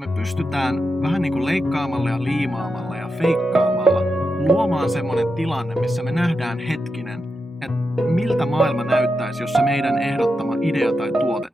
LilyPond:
<<
  \new Staff \with { instrumentName = "Felt piano" } { \time 3/4 \key fis \major \tempo 4 = 94 r2. | r2 b'8 dis''8 | cis''4 cis''8 b'8 ais'4 | b'4 r2 |
r8 b'8 b'8 cis''8 dis''4 | eis''4 ais'4 b'8 dis''8 | }
  \new Staff \with { instrumentName = "Harp" } { \time 3/4 \key fis \major r2. | r8 gis''8 fis''16 eis''16 dis''8 cis''16 dis''16 b'8 | r2. | r2. |
r2. | r2. | }
  \new Staff \with { instrumentName = "Harp" } { \clef bass \time 3/4 \key fis \major fis,8 cis8 fis8 cis8 ais8 cis8 | b,8 fis8 dis'8 fis8 fis'8 fis8 | fis,8 cis8 fis8 ais,4. | b,8 fis8 b8 dis'4. |
b,8 gis8 b8 dis'4. | cis8 gis8 cis'8 eis'4. | }
>>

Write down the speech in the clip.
me pystytään vähän niin kuin leikkaamalla ja liimaamalla ja feikkaamalla luomaan semmoinen tilanne, missä me nähdään hetkinen, että miltä maailma näyttäisi, jos se meidän ehdottama idea tai tuote